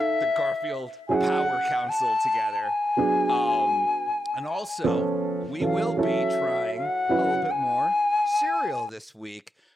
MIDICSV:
0, 0, Header, 1, 3, 480
1, 0, Start_track
1, 0, Key_signature, 4, "major"
1, 0, Tempo, 750000
1, 1905, Time_signature, 4, 2, 24, 8
1, 5691, End_track
2, 0, Start_track
2, 0, Title_t, "Bansuri"
2, 0, Program_c, 0, 73
2, 2, Note_on_c, 0, 76, 89
2, 474, Note_off_c, 0, 76, 0
2, 692, Note_on_c, 0, 80, 74
2, 729, Note_on_c, 0, 78, 106
2, 739, Note_off_c, 0, 80, 0
2, 1210, Note_on_c, 0, 81, 109
2, 1219, Note_off_c, 0, 78, 0
2, 1686, Note_on_c, 0, 80, 97
2, 1696, Note_off_c, 0, 81, 0
2, 3115, Note_off_c, 0, 80, 0
2, 3611, Note_on_c, 0, 77, 83
2, 3822, Note_off_c, 0, 77, 0
2, 3853, Note_on_c, 0, 76, 81
2, 4293, Note_off_c, 0, 76, 0
2, 4332, Note_on_c, 0, 78, 95
2, 4807, Note_on_c, 0, 80, 107
2, 4817, Note_off_c, 0, 78, 0
2, 5691, Note_off_c, 0, 80, 0
2, 5691, End_track
3, 0, Start_track
3, 0, Title_t, "Upright piano"
3, 0, Program_c, 1, 0
3, 0, Note_on_c, 1, 63, 45
3, 0, Note_on_c, 1, 69, 64
3, 115, Note_off_c, 1, 69, 0
3, 118, Note_off_c, 1, 63, 0
3, 698, Note_on_c, 1, 54, 75
3, 703, Note_on_c, 1, 61, 67
3, 708, Note_on_c, 1, 64, 65
3, 712, Note_on_c, 1, 68, 82
3, 881, Note_off_c, 1, 54, 0
3, 884, Note_off_c, 1, 61, 0
3, 886, Note_off_c, 1, 64, 0
3, 888, Note_off_c, 1, 68, 0
3, 1899, Note_on_c, 1, 54, 65
3, 1903, Note_on_c, 1, 59, 58
3, 1909, Note_on_c, 1, 62, 65
3, 1914, Note_on_c, 1, 68, 71
3, 2582, Note_off_c, 1, 54, 0
3, 2584, Note_off_c, 1, 59, 0
3, 2587, Note_off_c, 1, 62, 0
3, 2589, Note_off_c, 1, 68, 0
3, 3099, Note_on_c, 1, 53, 76
3, 3104, Note_on_c, 1, 59, 69
3, 3107, Note_on_c, 1, 61, 70
3, 3113, Note_on_c, 1, 69, 80
3, 3454, Note_off_c, 1, 53, 0
3, 3456, Note_off_c, 1, 59, 0
3, 3458, Note_off_c, 1, 61, 0
3, 3461, Note_off_c, 1, 69, 0
3, 3583, Note_on_c, 1, 54, 53
3, 3587, Note_on_c, 1, 61, 52
3, 3590, Note_on_c, 1, 52, 51
3, 3595, Note_on_c, 1, 69, 61
3, 3810, Note_off_c, 1, 54, 0
3, 3816, Note_off_c, 1, 61, 0
3, 3819, Note_on_c, 1, 54, 69
3, 3824, Note_off_c, 1, 69, 0
3, 3826, Note_on_c, 1, 61, 67
3, 3829, Note_on_c, 1, 64, 60
3, 3833, Note_on_c, 1, 69, 69
3, 3940, Note_off_c, 1, 52, 0
3, 4502, Note_off_c, 1, 54, 0
3, 4505, Note_off_c, 1, 61, 0
3, 4507, Note_off_c, 1, 64, 0
3, 4509, Note_off_c, 1, 69, 0
3, 4539, Note_on_c, 1, 54, 65
3, 4543, Note_on_c, 1, 61, 62
3, 4545, Note_on_c, 1, 64, 64
3, 4550, Note_on_c, 1, 71, 74
3, 4722, Note_off_c, 1, 54, 0
3, 4724, Note_off_c, 1, 61, 0
3, 4725, Note_off_c, 1, 64, 0
3, 4727, Note_off_c, 1, 71, 0
3, 5691, End_track
0, 0, End_of_file